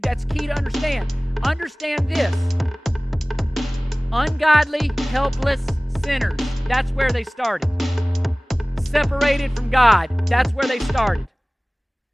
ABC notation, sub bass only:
X:1
M:4/4
L:1/8
Q:"Swing 16ths" 1/4=170
K:Cphr
V:1 name="Sub bass" clef=bass
F,,,4 F,,,4 | z3 F,,4 z | F,,,4 F,,,4 | z3 F,,,3 F,,,2 |
F,,,4 F,,,4 | z3 F,,4 z | F,,,4 F,,,4 | z F,,2 z2 F,,,3 |]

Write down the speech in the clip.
That's key to understand. Understand this ungodly, helpless sinners. That's where they started. Separated from God. That's where they started.